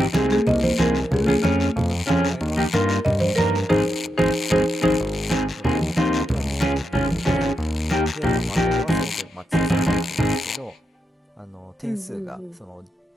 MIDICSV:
0, 0, Header, 1, 5, 480
1, 0, Start_track
1, 0, Key_signature, -4, "major"
1, 0, Tempo, 323625
1, 1657, Time_signature, 4, 2, 24, 8
1, 17211, End_track
2, 0, Start_track
2, 0, Title_t, "Marimba"
2, 0, Program_c, 0, 12
2, 232, Note_on_c, 0, 68, 79
2, 337, Note_off_c, 0, 68, 0
2, 479, Note_on_c, 0, 68, 91
2, 702, Note_on_c, 0, 75, 98
2, 715, Note_off_c, 0, 68, 0
2, 923, Note_off_c, 0, 75, 0
2, 940, Note_on_c, 0, 72, 89
2, 1162, Note_off_c, 0, 72, 0
2, 1197, Note_on_c, 0, 70, 82
2, 1634, Note_off_c, 0, 70, 0
2, 1683, Note_on_c, 0, 68, 85
2, 1785, Note_off_c, 0, 68, 0
2, 1911, Note_on_c, 0, 68, 84
2, 2574, Note_off_c, 0, 68, 0
2, 4064, Note_on_c, 0, 70, 90
2, 4519, Note_on_c, 0, 75, 98
2, 4554, Note_off_c, 0, 70, 0
2, 4631, Note_off_c, 0, 75, 0
2, 4747, Note_on_c, 0, 72, 93
2, 4862, Note_off_c, 0, 72, 0
2, 4975, Note_on_c, 0, 70, 94
2, 5441, Note_off_c, 0, 70, 0
2, 5478, Note_on_c, 0, 68, 94
2, 5479, Note_on_c, 0, 63, 95
2, 5483, Note_on_c, 0, 72, 99
2, 5639, Note_off_c, 0, 63, 0
2, 5639, Note_off_c, 0, 68, 0
2, 5642, Note_off_c, 0, 72, 0
2, 6195, Note_on_c, 0, 68, 88
2, 6195, Note_on_c, 0, 72, 97
2, 6197, Note_on_c, 0, 63, 94
2, 6357, Note_off_c, 0, 68, 0
2, 6357, Note_off_c, 0, 72, 0
2, 6358, Note_off_c, 0, 63, 0
2, 6695, Note_on_c, 0, 63, 94
2, 6698, Note_on_c, 0, 68, 84
2, 6700, Note_on_c, 0, 72, 96
2, 6849, Note_off_c, 0, 63, 0
2, 6851, Note_off_c, 0, 68, 0
2, 6852, Note_off_c, 0, 72, 0
2, 7169, Note_on_c, 0, 63, 94
2, 7173, Note_on_c, 0, 72, 96
2, 7176, Note_on_c, 0, 68, 91
2, 7325, Note_off_c, 0, 63, 0
2, 7328, Note_off_c, 0, 72, 0
2, 7330, Note_off_c, 0, 68, 0
2, 17211, End_track
3, 0, Start_track
3, 0, Title_t, "Clean electric guitar"
3, 0, Program_c, 1, 27
3, 193, Note_on_c, 1, 60, 70
3, 197, Note_on_c, 1, 63, 63
3, 208, Note_on_c, 1, 68, 65
3, 540, Note_off_c, 1, 60, 0
3, 544, Note_off_c, 1, 63, 0
3, 546, Note_off_c, 1, 68, 0
3, 1152, Note_on_c, 1, 60, 64
3, 1162, Note_on_c, 1, 63, 64
3, 1171, Note_on_c, 1, 68, 83
3, 1417, Note_off_c, 1, 60, 0
3, 1418, Note_off_c, 1, 63, 0
3, 1426, Note_off_c, 1, 68, 0
3, 1872, Note_on_c, 1, 61, 62
3, 1880, Note_on_c, 1, 65, 60
3, 1895, Note_on_c, 1, 68, 67
3, 1968, Note_off_c, 1, 61, 0
3, 1974, Note_off_c, 1, 65, 0
3, 1977, Note_off_c, 1, 68, 0
3, 2111, Note_on_c, 1, 61, 76
3, 2117, Note_on_c, 1, 65, 62
3, 2129, Note_on_c, 1, 68, 60
3, 2462, Note_off_c, 1, 61, 0
3, 2462, Note_off_c, 1, 65, 0
3, 2463, Note_off_c, 1, 68, 0
3, 3071, Note_on_c, 1, 61, 95
3, 3076, Note_on_c, 1, 65, 70
3, 3087, Note_on_c, 1, 68, 98
3, 3336, Note_off_c, 1, 65, 0
3, 3337, Note_off_c, 1, 61, 0
3, 3344, Note_off_c, 1, 68, 0
3, 3810, Note_on_c, 1, 58, 85
3, 3818, Note_on_c, 1, 63, 78
3, 3821, Note_on_c, 1, 67, 87
3, 3897, Note_off_c, 1, 58, 0
3, 3900, Note_off_c, 1, 67, 0
3, 3902, Note_off_c, 1, 63, 0
3, 4054, Note_on_c, 1, 58, 79
3, 4061, Note_on_c, 1, 63, 70
3, 4069, Note_on_c, 1, 65, 84
3, 4391, Note_off_c, 1, 58, 0
3, 4395, Note_off_c, 1, 63, 0
3, 4398, Note_off_c, 1, 65, 0
3, 5003, Note_on_c, 1, 58, 68
3, 5015, Note_on_c, 1, 70, 81
3, 5019, Note_on_c, 1, 63, 63
3, 5263, Note_off_c, 1, 58, 0
3, 5266, Note_off_c, 1, 63, 0
3, 5267, Note_off_c, 1, 70, 0
3, 5481, Note_on_c, 1, 60, 95
3, 5482, Note_on_c, 1, 63, 90
3, 5491, Note_on_c, 1, 68, 90
3, 5640, Note_off_c, 1, 63, 0
3, 5641, Note_off_c, 1, 68, 0
3, 5643, Note_off_c, 1, 60, 0
3, 6202, Note_on_c, 1, 68, 93
3, 6206, Note_on_c, 1, 63, 95
3, 6211, Note_on_c, 1, 60, 82
3, 6362, Note_off_c, 1, 60, 0
3, 6363, Note_off_c, 1, 63, 0
3, 6364, Note_off_c, 1, 68, 0
3, 6675, Note_on_c, 1, 60, 95
3, 6685, Note_on_c, 1, 63, 89
3, 6686, Note_on_c, 1, 68, 96
3, 6839, Note_off_c, 1, 60, 0
3, 6840, Note_off_c, 1, 63, 0
3, 6844, Note_off_c, 1, 68, 0
3, 7142, Note_on_c, 1, 60, 97
3, 7147, Note_on_c, 1, 63, 77
3, 7150, Note_on_c, 1, 68, 99
3, 7310, Note_off_c, 1, 63, 0
3, 7311, Note_off_c, 1, 60, 0
3, 7314, Note_off_c, 1, 68, 0
3, 7857, Note_on_c, 1, 60, 93
3, 7865, Note_on_c, 1, 63, 60
3, 7867, Note_on_c, 1, 68, 93
3, 8046, Note_off_c, 1, 60, 0
3, 8046, Note_off_c, 1, 63, 0
3, 8050, Note_off_c, 1, 68, 0
3, 8368, Note_on_c, 1, 60, 81
3, 8372, Note_on_c, 1, 63, 75
3, 8382, Note_on_c, 1, 68, 74
3, 8541, Note_off_c, 1, 60, 0
3, 8544, Note_off_c, 1, 63, 0
3, 8545, Note_off_c, 1, 68, 0
3, 8847, Note_on_c, 1, 60, 86
3, 8856, Note_on_c, 1, 63, 74
3, 8869, Note_on_c, 1, 65, 82
3, 9188, Note_off_c, 1, 60, 0
3, 9194, Note_off_c, 1, 63, 0
3, 9196, Note_off_c, 1, 65, 0
3, 9793, Note_on_c, 1, 61, 90
3, 9800, Note_on_c, 1, 65, 78
3, 9811, Note_on_c, 1, 68, 91
3, 9973, Note_off_c, 1, 61, 0
3, 9978, Note_off_c, 1, 65, 0
3, 9980, Note_off_c, 1, 68, 0
3, 10282, Note_on_c, 1, 61, 80
3, 10292, Note_on_c, 1, 65, 68
3, 10294, Note_on_c, 1, 68, 73
3, 10458, Note_off_c, 1, 61, 0
3, 10461, Note_off_c, 1, 68, 0
3, 10464, Note_off_c, 1, 65, 0
3, 10756, Note_on_c, 1, 61, 89
3, 10759, Note_on_c, 1, 65, 75
3, 10770, Note_on_c, 1, 68, 95
3, 11103, Note_off_c, 1, 61, 0
3, 11103, Note_off_c, 1, 65, 0
3, 11110, Note_off_c, 1, 68, 0
3, 11728, Note_on_c, 1, 58, 82
3, 11737, Note_on_c, 1, 63, 85
3, 11739, Note_on_c, 1, 67, 95
3, 11902, Note_off_c, 1, 58, 0
3, 11903, Note_off_c, 1, 63, 0
3, 11907, Note_off_c, 1, 67, 0
3, 12207, Note_on_c, 1, 58, 77
3, 12217, Note_on_c, 1, 63, 75
3, 12219, Note_on_c, 1, 67, 77
3, 12382, Note_off_c, 1, 58, 0
3, 12385, Note_off_c, 1, 67, 0
3, 12386, Note_off_c, 1, 63, 0
3, 12703, Note_on_c, 1, 58, 86
3, 12706, Note_on_c, 1, 63, 73
3, 12711, Note_on_c, 1, 67, 96
3, 13036, Note_off_c, 1, 63, 0
3, 13037, Note_off_c, 1, 58, 0
3, 13040, Note_off_c, 1, 67, 0
3, 13182, Note_on_c, 1, 63, 104
3, 13187, Note_on_c, 1, 68, 90
3, 13190, Note_on_c, 1, 60, 91
3, 13333, Note_off_c, 1, 68, 0
3, 13335, Note_off_c, 1, 63, 0
3, 13339, Note_off_c, 1, 60, 0
3, 14125, Note_on_c, 1, 60, 95
3, 14131, Note_on_c, 1, 63, 96
3, 14135, Note_on_c, 1, 68, 81
3, 14284, Note_off_c, 1, 60, 0
3, 14287, Note_off_c, 1, 63, 0
3, 14287, Note_off_c, 1, 68, 0
3, 14385, Note_on_c, 1, 63, 100
3, 14391, Note_on_c, 1, 60, 107
3, 14397, Note_on_c, 1, 68, 86
3, 14536, Note_off_c, 1, 63, 0
3, 14539, Note_off_c, 1, 68, 0
3, 14541, Note_off_c, 1, 60, 0
3, 14626, Note_on_c, 1, 60, 102
3, 14633, Note_on_c, 1, 68, 93
3, 14635, Note_on_c, 1, 63, 92
3, 14777, Note_off_c, 1, 60, 0
3, 14778, Note_off_c, 1, 68, 0
3, 14782, Note_off_c, 1, 63, 0
3, 15106, Note_on_c, 1, 63, 74
3, 15115, Note_on_c, 1, 60, 80
3, 15118, Note_on_c, 1, 68, 87
3, 15326, Note_off_c, 1, 63, 0
3, 15329, Note_off_c, 1, 68, 0
3, 15330, Note_off_c, 1, 60, 0
3, 17211, End_track
4, 0, Start_track
4, 0, Title_t, "Analog synth bass"
4, 0, Program_c, 2, 38
4, 204, Note_on_c, 2, 36, 88
4, 593, Note_off_c, 2, 36, 0
4, 691, Note_on_c, 2, 36, 112
4, 1077, Note_off_c, 2, 36, 0
4, 1172, Note_on_c, 2, 36, 97
4, 1558, Note_off_c, 2, 36, 0
4, 1647, Note_on_c, 2, 37, 102
4, 2035, Note_off_c, 2, 37, 0
4, 2129, Note_on_c, 2, 41, 97
4, 2516, Note_off_c, 2, 41, 0
4, 2612, Note_on_c, 2, 41, 101
4, 2997, Note_off_c, 2, 41, 0
4, 3101, Note_on_c, 2, 41, 91
4, 3483, Note_off_c, 2, 41, 0
4, 3572, Note_on_c, 2, 39, 93
4, 3958, Note_off_c, 2, 39, 0
4, 4062, Note_on_c, 2, 43, 95
4, 4443, Note_off_c, 2, 43, 0
4, 4531, Note_on_c, 2, 43, 104
4, 4917, Note_off_c, 2, 43, 0
4, 5019, Note_on_c, 2, 43, 92
4, 5402, Note_off_c, 2, 43, 0
4, 5493, Note_on_c, 2, 32, 106
4, 5673, Note_off_c, 2, 32, 0
4, 6215, Note_on_c, 2, 32, 97
4, 6394, Note_off_c, 2, 32, 0
4, 6692, Note_on_c, 2, 32, 93
4, 6873, Note_off_c, 2, 32, 0
4, 7171, Note_on_c, 2, 32, 105
4, 7352, Note_off_c, 2, 32, 0
4, 7417, Note_on_c, 2, 32, 103
4, 8185, Note_off_c, 2, 32, 0
4, 8376, Note_on_c, 2, 39, 98
4, 8761, Note_off_c, 2, 39, 0
4, 8858, Note_on_c, 2, 39, 88
4, 9242, Note_off_c, 2, 39, 0
4, 9339, Note_on_c, 2, 37, 101
4, 10107, Note_off_c, 2, 37, 0
4, 10274, Note_on_c, 2, 32, 101
4, 10668, Note_off_c, 2, 32, 0
4, 10771, Note_on_c, 2, 32, 91
4, 11158, Note_off_c, 2, 32, 0
4, 11244, Note_on_c, 2, 39, 95
4, 12017, Note_off_c, 2, 39, 0
4, 12207, Note_on_c, 2, 34, 101
4, 12596, Note_off_c, 2, 34, 0
4, 12687, Note_on_c, 2, 34, 91
4, 13075, Note_off_c, 2, 34, 0
4, 13179, Note_on_c, 2, 32, 95
4, 13357, Note_off_c, 2, 32, 0
4, 14150, Note_on_c, 2, 32, 97
4, 14323, Note_off_c, 2, 32, 0
4, 14384, Note_on_c, 2, 32, 100
4, 14560, Note_off_c, 2, 32, 0
4, 14621, Note_on_c, 2, 32, 98
4, 14798, Note_off_c, 2, 32, 0
4, 15111, Note_on_c, 2, 32, 102
4, 15328, Note_off_c, 2, 32, 0
4, 17211, End_track
5, 0, Start_track
5, 0, Title_t, "Drums"
5, 215, Note_on_c, 9, 63, 94
5, 219, Note_on_c, 9, 73, 68
5, 363, Note_off_c, 9, 63, 0
5, 367, Note_off_c, 9, 73, 0
5, 446, Note_on_c, 9, 73, 72
5, 595, Note_off_c, 9, 73, 0
5, 692, Note_on_c, 9, 74, 74
5, 706, Note_on_c, 9, 63, 33
5, 706, Note_on_c, 9, 64, 78
5, 840, Note_off_c, 9, 74, 0
5, 854, Note_off_c, 9, 63, 0
5, 854, Note_off_c, 9, 64, 0
5, 944, Note_on_c, 9, 63, 70
5, 1093, Note_off_c, 9, 63, 0
5, 1163, Note_on_c, 9, 73, 74
5, 1179, Note_on_c, 9, 63, 94
5, 1312, Note_off_c, 9, 73, 0
5, 1328, Note_off_c, 9, 63, 0
5, 1404, Note_on_c, 9, 73, 65
5, 1552, Note_off_c, 9, 73, 0
5, 1656, Note_on_c, 9, 74, 73
5, 1658, Note_on_c, 9, 63, 34
5, 1658, Note_on_c, 9, 64, 71
5, 1804, Note_off_c, 9, 74, 0
5, 1806, Note_off_c, 9, 63, 0
5, 1806, Note_off_c, 9, 64, 0
5, 1898, Note_on_c, 9, 63, 61
5, 2047, Note_off_c, 9, 63, 0
5, 2135, Note_on_c, 9, 73, 66
5, 2141, Note_on_c, 9, 63, 91
5, 2284, Note_off_c, 9, 73, 0
5, 2289, Note_off_c, 9, 63, 0
5, 2374, Note_on_c, 9, 73, 72
5, 2522, Note_off_c, 9, 73, 0
5, 2621, Note_on_c, 9, 74, 68
5, 2638, Note_on_c, 9, 63, 34
5, 2638, Note_on_c, 9, 64, 84
5, 2770, Note_off_c, 9, 74, 0
5, 2786, Note_off_c, 9, 63, 0
5, 2786, Note_off_c, 9, 64, 0
5, 3094, Note_on_c, 9, 73, 67
5, 3109, Note_on_c, 9, 63, 88
5, 3243, Note_off_c, 9, 73, 0
5, 3257, Note_off_c, 9, 63, 0
5, 3332, Note_on_c, 9, 73, 74
5, 3480, Note_off_c, 9, 73, 0
5, 3570, Note_on_c, 9, 74, 73
5, 3590, Note_on_c, 9, 63, 32
5, 3718, Note_off_c, 9, 74, 0
5, 3738, Note_off_c, 9, 63, 0
5, 3818, Note_on_c, 9, 63, 64
5, 3967, Note_off_c, 9, 63, 0
5, 4044, Note_on_c, 9, 73, 70
5, 4058, Note_on_c, 9, 63, 90
5, 4193, Note_off_c, 9, 73, 0
5, 4206, Note_off_c, 9, 63, 0
5, 4285, Note_on_c, 9, 73, 73
5, 4434, Note_off_c, 9, 73, 0
5, 4536, Note_on_c, 9, 74, 69
5, 4541, Note_on_c, 9, 63, 33
5, 4541, Note_on_c, 9, 64, 86
5, 4684, Note_off_c, 9, 74, 0
5, 4689, Note_off_c, 9, 63, 0
5, 4689, Note_off_c, 9, 64, 0
5, 4768, Note_on_c, 9, 63, 70
5, 4917, Note_off_c, 9, 63, 0
5, 5012, Note_on_c, 9, 63, 89
5, 5021, Note_on_c, 9, 73, 75
5, 5160, Note_off_c, 9, 63, 0
5, 5169, Note_off_c, 9, 73, 0
5, 5270, Note_on_c, 9, 73, 75
5, 5418, Note_off_c, 9, 73, 0
5, 5487, Note_on_c, 9, 74, 102
5, 5496, Note_on_c, 9, 63, 89
5, 5635, Note_off_c, 9, 74, 0
5, 5644, Note_off_c, 9, 63, 0
5, 6213, Note_on_c, 9, 63, 99
5, 6218, Note_on_c, 9, 74, 101
5, 6362, Note_off_c, 9, 63, 0
5, 6366, Note_off_c, 9, 74, 0
5, 6692, Note_on_c, 9, 74, 86
5, 6700, Note_on_c, 9, 63, 98
5, 6841, Note_off_c, 9, 74, 0
5, 6848, Note_off_c, 9, 63, 0
5, 7162, Note_on_c, 9, 74, 96
5, 7167, Note_on_c, 9, 63, 100
5, 7310, Note_off_c, 9, 74, 0
5, 7315, Note_off_c, 9, 63, 0
5, 7420, Note_on_c, 9, 74, 75
5, 7569, Note_off_c, 9, 74, 0
5, 7881, Note_on_c, 9, 63, 93
5, 7895, Note_on_c, 9, 73, 73
5, 8029, Note_off_c, 9, 63, 0
5, 8043, Note_off_c, 9, 73, 0
5, 8135, Note_on_c, 9, 73, 70
5, 8284, Note_off_c, 9, 73, 0
5, 8373, Note_on_c, 9, 74, 74
5, 8375, Note_on_c, 9, 63, 34
5, 8375, Note_on_c, 9, 64, 83
5, 8522, Note_off_c, 9, 74, 0
5, 8523, Note_off_c, 9, 63, 0
5, 8523, Note_off_c, 9, 64, 0
5, 8621, Note_on_c, 9, 63, 72
5, 8769, Note_off_c, 9, 63, 0
5, 8854, Note_on_c, 9, 63, 88
5, 8857, Note_on_c, 9, 73, 73
5, 9003, Note_off_c, 9, 63, 0
5, 9005, Note_off_c, 9, 73, 0
5, 9092, Note_on_c, 9, 73, 68
5, 9240, Note_off_c, 9, 73, 0
5, 9326, Note_on_c, 9, 74, 73
5, 9342, Note_on_c, 9, 63, 31
5, 9342, Note_on_c, 9, 64, 68
5, 9474, Note_off_c, 9, 74, 0
5, 9491, Note_off_c, 9, 63, 0
5, 9491, Note_off_c, 9, 64, 0
5, 9799, Note_on_c, 9, 73, 68
5, 9817, Note_on_c, 9, 63, 91
5, 9947, Note_off_c, 9, 73, 0
5, 9965, Note_off_c, 9, 63, 0
5, 10030, Note_on_c, 9, 73, 73
5, 10178, Note_off_c, 9, 73, 0
5, 10272, Note_on_c, 9, 74, 71
5, 10313, Note_on_c, 9, 63, 36
5, 10313, Note_on_c, 9, 64, 73
5, 10421, Note_off_c, 9, 74, 0
5, 10461, Note_off_c, 9, 63, 0
5, 10461, Note_off_c, 9, 64, 0
5, 10545, Note_on_c, 9, 63, 75
5, 10694, Note_off_c, 9, 63, 0
5, 10753, Note_on_c, 9, 73, 74
5, 10788, Note_on_c, 9, 63, 85
5, 10788, Note_on_c, 9, 64, 77
5, 10902, Note_off_c, 9, 73, 0
5, 10936, Note_off_c, 9, 63, 0
5, 10936, Note_off_c, 9, 64, 0
5, 10990, Note_on_c, 9, 73, 71
5, 11139, Note_off_c, 9, 73, 0
5, 11243, Note_on_c, 9, 74, 71
5, 11272, Note_on_c, 9, 63, 30
5, 11391, Note_off_c, 9, 74, 0
5, 11420, Note_off_c, 9, 63, 0
5, 11715, Note_on_c, 9, 73, 68
5, 11732, Note_on_c, 9, 63, 86
5, 11863, Note_off_c, 9, 73, 0
5, 11880, Note_off_c, 9, 63, 0
5, 11957, Note_on_c, 9, 73, 74
5, 12105, Note_off_c, 9, 73, 0
5, 12190, Note_on_c, 9, 74, 72
5, 12218, Note_on_c, 9, 63, 30
5, 12218, Note_on_c, 9, 64, 76
5, 12338, Note_off_c, 9, 74, 0
5, 12366, Note_off_c, 9, 63, 0
5, 12366, Note_off_c, 9, 64, 0
5, 12692, Note_on_c, 9, 73, 75
5, 12703, Note_on_c, 9, 63, 95
5, 12840, Note_off_c, 9, 73, 0
5, 12852, Note_off_c, 9, 63, 0
5, 12923, Note_on_c, 9, 73, 74
5, 13072, Note_off_c, 9, 73, 0
5, 13171, Note_on_c, 9, 74, 106
5, 13181, Note_on_c, 9, 63, 93
5, 13320, Note_off_c, 9, 74, 0
5, 13329, Note_off_c, 9, 63, 0
5, 14127, Note_on_c, 9, 74, 98
5, 14143, Note_on_c, 9, 63, 97
5, 14276, Note_off_c, 9, 74, 0
5, 14291, Note_off_c, 9, 63, 0
5, 14382, Note_on_c, 9, 74, 100
5, 14391, Note_on_c, 9, 63, 92
5, 14531, Note_off_c, 9, 74, 0
5, 14539, Note_off_c, 9, 63, 0
5, 14621, Note_on_c, 9, 74, 106
5, 14638, Note_on_c, 9, 63, 108
5, 14770, Note_off_c, 9, 74, 0
5, 14786, Note_off_c, 9, 63, 0
5, 15095, Note_on_c, 9, 74, 104
5, 15107, Note_on_c, 9, 64, 91
5, 15244, Note_off_c, 9, 74, 0
5, 15255, Note_off_c, 9, 64, 0
5, 17211, End_track
0, 0, End_of_file